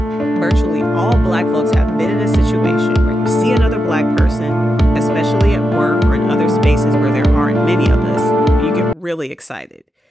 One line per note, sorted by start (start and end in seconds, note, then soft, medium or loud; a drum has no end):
0.00 8.93 A#2 medium
0.00 0.19 A3 medium
0.00 4.75 A3 medium
0.00 8.93 D4 medium
0.20 0.38 D4 medium
0.36 mid tom medium
0.50 0.80 A3 medium
0.50 kick medium
0.81 1.10 F4 medium
1.11 1.29 A3 medium
1.11 kick medium
1.11 mid tom medium
1.42 1.60 A4 medium
1.72 2.02 A3 medium
1.72 kick medium
1.88 mid tom medium
2.03 2.33 D4 medium
2.33 2.63 A3 medium
2.33 kick medium
2.64 2.82 F4 loud
2.64 mid tom medium
2.95 3.24 A3 medium
2.95 kick loud
3.26 3.55 A4 medium
3.41 mid tom medium
3.56 3.86 A3 medium
3.56 kick medium
3.86 4.05 D4 medium
4.17 4.47 A3 medium
4.17 kick loud
4.17 mid tom medium
4.48 4.78 F4 medium
4.79 8.93 G3 medium
4.79 5.09 A3 medium
4.79 kick loud
4.95 mid tom medium
5.10 5.27 D4 medium
5.41 5.70 A3 medium
5.41 kick medium
5.72 6.01 F4 medium
5.72 mid tom medium
6.02 6.20 A3 medium
6.02 kick medium
6.33 6.50 A4 medium
6.49 mid tom medium
6.63 6.92 A3 medium
6.63 kick loud
6.94 7.23 D4 medium
7.25 7.54 A3 medium
7.25 kick medium
7.25 mid tom medium
7.55 7.73 F4 medium
7.86 8.15 A3 medium
7.86 kick loud
8.02 mid tom medium
8.17 8.46 A4 medium
8.47 8.77 A3 medium
8.47 kick medium
8.78 8.93 D4 medium
8.78 mid tom medium